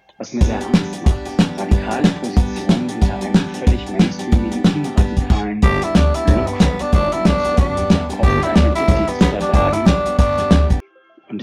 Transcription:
0.41 G3 B3 D4 G4, kick, closed hi-hat
0.60 B3 D4 G4, closed hi-hat
0.74 G3 B3 D4 G4, snare, closed hi-hat
0.93 B3 D4 G4, closed hi-hat
1.06 G3 B3 D4 G4, kick, closed hi-hat
1.25 B3 D4 G4, closed hi-hat
1.38 G3 B3 D4 G4, snare, closed hi-hat
1.58 B3 D4 G4, closed hi-hat
1.71 G3 B3 D4 G4, kick, closed hi-hat
1.90 B3 D4 G4, closed hi-hat
2.04 G3 B3 D4 G4, snare, closed hi-hat
2.23 B3 D4 G4, closed hi-hat
2.37 G3 B3 D4 G4, kick, closed hi-hat
2.56 B3 D4 G4, closed hi-hat
2.69 G3 B3 D4 G4, snare, closed hi-hat
2.89 B3 D4 G4, closed hi-hat
3.02 G3 B3 D4 G4, kick, closed hi-hat
3.21 B3 D4 G4, closed hi-hat
3.34 G3 B3 D4 G4, snare, closed hi-hat
3.54 B3 D4 G4, closed hi-hat
3.67 G3 B3 D4 G4, kick, closed hi-hat
3.86 B3 D4 G4, closed hi-hat
3.99 G3 B3 D4 G4, snare, closed hi-hat
4.19 B3 D4 G4, closed hi-hat
4.32 G3 B3 D4 G4, kick, closed hi-hat
4.50 B3 D4 G4, closed hi-hat
4.64 G3 B3 D4 G4, snare, closed hi-hat
4.84 B3 D4 G4, closed hi-hat
4.97 G3 B3 D4 G4, kick, closed hi-hat
5.17 B3 D4 G4, kick, closed hi-hat
5.30 kick, crash
5.62 G1 G2 D3 G3 B3 D4 G4, kick, closed hi-hat
5.82 G3 B3 D4 E4 G4, muted upright bass stroke, closed hi-hat
5.95 D2 G3 B3 D4 G4, snare, closed hi-hat
6.14 G3 B3 D4 E4 G4, closed hi-hat
6.27 B1 G2 D3 G3 B3 D4 G4, kick, closed hi-hat
6.46 G3 B3 D4 G4, closed hi-hat
6.59 B1 G3 B3 D4 G4, snare, closed hi-hat
6.79 G3 B3 D4 G4, muted upright bass stroke, closed hi-hat
6.92 G1 G2 D3 G3 B3 D4 G4, kick, closed hi-hat
7.12 G3 B3 D4 E4 G4, muted upright bass stroke, closed hi-hat
7.25 B1 G3 B3 D4 G4, snare, closed hi-hat
7.45 G3 B3 D4 G4, muted upright bass stroke, closed hi-hat
7.57 D2 G2 D3 G3 B3 D4 G4, kick, snare, closed hi-hat
7.77 E2 G3 B3 D4 G4, closed hi-hat
7.90 E2 G3 B3 D4 G4, snare, closed hi-hat
8.09 G3 B3 D4 G4, muted upright bass stroke, closed hi-hat
8.23 G1 G2 D3 G3 B3 D4 G4, kick, closed hi-hat
8.42 G3 B3 D4 E4 G4, muted upright bass stroke, closed hi-hat
8.55 D2 G3 B3 D4 G4, snare, closed hi-hat
8.75 G3 B3 D4 E4 G4, closed hi-hat
8.88 B1 G2 D3 G3 B3 D4 G4, kick, closed hi-hat
9.07 G3 B3 D4 G4, muted upright bass stroke, closed hi-hat
9.20 B1 G3 B3 D4 G4, snare, closed hi-hat
9.40 G3 B3 D4 G4, muted upright bass stroke, snare, closed hi-hat
9.53 G1 G2 D3 G3 B3 D4 G4, kick, closed hi-hat
9.72 G3 B3 D4 E4 G4, closed hi-hat
9.85 B1 G3 B3 D4 G4, snare, closed hi-hat
10.05 G3 B3 D4 G4, muted upright bass stroke, closed hi-hat
10.18 D2 G2 D3 G3 B3 D4 G4, kick, snare, closed hi-hat
10.38 E2 G3 B3 D4 G4, snare, closed hi-hat
10.50 D2 G3 B3 D4 G4, snare, closed hi-hat
10.69 G3 B3 D4 G4, kick, closed hi-hat

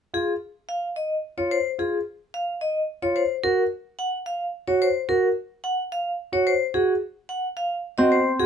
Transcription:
0.14 F4 G#4
0.69 F5
0.96 D#5
1.38 F4 C#5
1.51 C5
1.79 F4 G#4
2.34 F5
2.61 D#5
3.02 F4 C#5
3.16 C5
3.44 F#4 A#4
3.99 F#5
4.26 F5
4.68 F#4 C#5
4.82 C5
5.09 F#4 A#4
5.64 F#5
5.92 F5
6.32 F#4 C#5
6.47 C5
6.74 F#4 G#4
7.29 F#5
7.57 F5
7.98 C4 F#4 D#5
8.12 C5
8.39 F#4 G#4

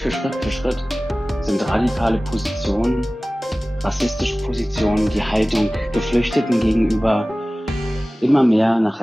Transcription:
Already playing: D#1 D#3 A#3 G4 A#4
0.11 F3 C4 G#4 F5, closed hi-hat
0.32 C5, closed hi-hat
0.42 F1, kick, snare
0.52 closed hi-hat
0.71 closed hi-hat
0.91 D5, snare, closed hi-hat
1.10 F1 G#4, kick
1.29 F1 D5, kick, closed hi-hat
1.49 C5, open hi-hat
1.66 G1 D3 A#3 G4 G5, kick, closed hi-hat
1.87 C5, open hi-hat
1.97 G1, kick
2.07 closed hi-hat
2.26 closed hi-hat
2.32 closed hi-hat
2.39 closed hi-hat
2.45 G2 D5, snare, closed hi-hat
2.55 G1
2.65 G1 C5, kick
2.84 A#4, closed hi-hat
3.03 closed hi-hat
3.23 G5, closed hi-hat
3.42 C5, open hi-hat
3.52 G1, kick, snare
3.61 closed hi-hat
3.81 closed hi-hat
4.00 D5, snare, closed hi-hat
4.19 G1 G4, kick
4.39 closed hi-hat
4.58 closed hi-hat
4.76 D#1 D#3 A#3 G4 D#5, kick, closed hi-hat
4.97 C5, open hi-hat
5.07 D#1, kick
5.16 closed hi-hat
5.36 closed hi-hat
5.42 closed hi-hat
5.49 closed hi-hat
5.55 D5, snare, closed hi-hat
5.74 D#1 C5, kick
5.93 D#3 A#3 G4 A#4, closed hi-hat
6.13 closed hi-hat
6.31 F3 C4 G#4 F5, closed hi-hat
6.52 C5, open hi-hat
6.62 F1, kick
6.71 closed hi-hat
6.90 closed hi-hat
7.10 D5
7.29 G#4
7.68 G1 D3 A#3 G4, kick, crash

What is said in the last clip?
für Schritt für Schritt sind radikale Positionen rassistische Positionen, die Haltung Geflüchteten gegenüber immer mehr nach